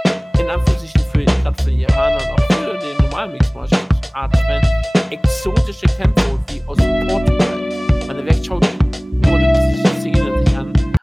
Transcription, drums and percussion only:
0.05 snare loud
0.05 snare medium
0.05 closed hi-hat loud
0.34 kick medium
0.34 closed hi-hat medium
0.67 kick medium
0.67 snare soft
0.67 closed hi-hat medium
0.95 kick loud
0.95 closed hi-hat medium
1.15 kick medium
1.27 snare loud
1.27 snare medium
1.27 closed hi-hat medium
1.58 closed hi-hat medium
1.89 kick loud
1.89 closed hi-hat medium
2.19 closed hi-hat medium
2.38 kick medium
2.38 closed hi-hat medium
2.50 snare loud
2.50 snare medium
2.50 closed hi-hat loud
2.80 open hi-hat soft
2.99 kick loud
3.11 closed hi-hat medium
3.40 kick loud
3.40 closed hi-hat medium
3.72 snare loud
3.72 snare medium
3.72 closed hi-hat medium
3.90 kick loud
4.03 closed hi-hat medium
4.34 kick loud
4.34 closed hi-hat medium
4.63 kick medium
4.63 closed hi-hat medium
4.83 closed hi-hat medium
4.95 snare loud
4.95 snare medium
4.95 closed hi-hat loud
5.24 kick medium
5.24 closed hi-hat medium
5.56 kick medium
5.56 closed hi-hat medium
5.85 kick loud
5.85 closed hi-hat medium
6.05 kick medium
6.17 snare loud
6.17 snare medium
6.17 closed hi-hat medium
6.48 closed hi-hat medium
6.79 kick loud
6.79 closed hi-hat medium
7.09 closed hi-hat medium
7.28 kick medium
7.40 snare loud
7.40 snare medium
7.40 closed hi-hat loud
7.70 open hi-hat soft
7.89 kick loud
8.01 closed hi-hat medium
8.30 kick medium
8.30 closed hi-hat medium
8.62 snare loud
8.62 snare medium
8.62 closed hi-hat medium
8.80 kick loud
8.93 closed hi-hat medium
9.24 kick loud
9.24 closed hi-hat medium
9.54 closed hi-hat medium
9.73 closed hi-hat medium
9.85 snare loud
9.85 snare medium
9.85 closed hi-hat loud
10.14 kick medium
10.14 closed hi-hat medium
10.46 kick loud
10.46 snare soft
10.46 closed hi-hat medium
10.75 kick medium
10.75 closed hi-hat medium

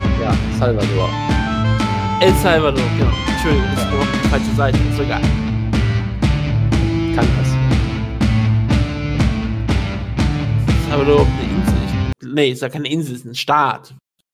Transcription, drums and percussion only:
0.05 kick loud
0.30 kick loud
0.30 snare loud
0.30 open hi-hat medium
0.81 snare loud
0.81 open hi-hat medium
1.29 kick loud
1.29 snare loud
1.29 open hi-hat medium
1.79 snare loud
1.79 open hi-hat medium
2.27 kick loud
2.27 snare loud
2.27 open hi-hat medium
2.76 snare loud
2.76 open hi-hat medium
3.01 kick loud
3.27 snare loud
3.27 open hi-hat medium
3.51 kick loud
3.76 snare medium
3.76 open hi-hat medium
4.01 snare loud
4.14 snare medium
4.23 kick loud
4.23 snare loud
4.23 open hi-hat medium
4.23 crash loud
4.73 kick loud
4.73 snare loud
4.73 open hi-hat medium
5.23 kick loud
5.23 snare loud
5.23 open hi-hat medium
5.73 kick loud
5.73 snare loud
5.73 open hi-hat medium
6.22 kick loud
6.22 snare loud
6.22 open hi-hat medium
6.72 kick loud
6.72 snare loud
6.72 open hi-hat medium
7.22 kick loud
7.22 snare loud
7.22 open hi-hat medium
7.71 kick loud
7.71 snare loud
7.71 open hi-hat medium
8.21 kick loud
8.21 snare loud
8.21 open hi-hat medium
8.70 kick loud
8.70 snare loud
8.70 open hi-hat medium
9.19 kick loud
9.19 snare loud
9.19 open hi-hat medium
9.69 kick loud
9.69 snare loud
9.69 open hi-hat medium
10.19 kick loud
10.19 snare loud
10.19 open hi-hat medium
10.68 kick loud
10.68 snare loud
10.68 open hi-hat medium
11.18 kick loud
11.18 snare medium
11.18 open hi-hat medium
11.43 high tom medium
11.56 high tom medium
11.67 kick loud
11.67 open hi-hat medium
11.67 mid tom medium
11.93 floor tom loud
12.05 floor tom medium

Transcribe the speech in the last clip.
ja, Salvador. El Salvador, genau. Entschuldigung, das Ja. ist sogar noch die falsche Seite. Ist egal. Kann passieren. Es ist aber überhaupt eine Insel. Ich, nee, es ist ja keine Insel, es ist ein Staat.